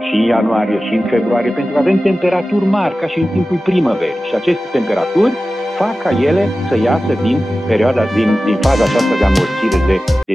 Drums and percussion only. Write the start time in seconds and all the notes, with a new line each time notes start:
8.63 kick, closed hi-hat, crash
8.87 snare
8.99 closed hi-hat
9.36 snare, closed hi-hat
9.72 closed hi-hat
10.08 kick, closed hi-hat